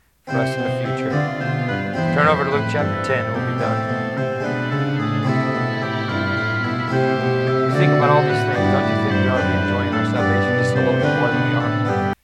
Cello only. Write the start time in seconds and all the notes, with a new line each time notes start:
0.31 C3
0.58 B2
0.86 C3
1.13 D3
1.41 B2
1.69 G2
1.96 E2
2.24 F2
2.52 A2
2.79 G2
3.07 A2
3.34 B2
3.62 A2
3.89 B2
4.17 C3
4.44 B2
4.72 C#3
4.99 A2
5.27 C3
5.54 B2
5.82 A2
6.09 G2
6.37 A2
6.64 B2
6.92 C3
7.20 B2
7.47 C3
7.75 D3
8.02 B2
8.29 A2
8.57 G2
8.84 A2
9.10 G2
9.37 F#2
9.64 G2
9.91 A2
10.19 G2
10.48 B2
10.75 C3
11.03 D3
11.32 B2
11.61 A2
11.89 G2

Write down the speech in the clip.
for us in the future. Turn over to Luke chapter 10, and we'll be done. We think about all these things. Don't you think we ought to be enjoying our salvation just a little bit more than we are?